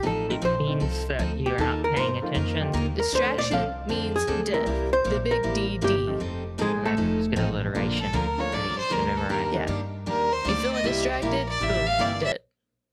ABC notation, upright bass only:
X:1
M:4/4
L:1/8
Q:"Swing" 1/4=156
K:Bb
V:1 name="Upright bass" clef=bass
A,,,2 B,,,2 C,,2 D,,2 | E,,2 G,, z F,,2 E,,2 | D,,2 C,,2 F,,2 D,,2 | C,,2 B,,,2 A,,,2 G,,,2 |
F,,,2 A,,,2 F,,,2 A,,,2 | B,,,2 D,,2 C,, z D,,2 | E,,2 G,,2 E,,2 D,,2 | C,,2 B,,,2 A,,,2 G,,,2 |]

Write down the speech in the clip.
it means that you are not paying attention. Distraction means death. The big DD. and, and that's good alliteration. It's very easy to memorize. Yeah. You feeling distracted? Boom, dead.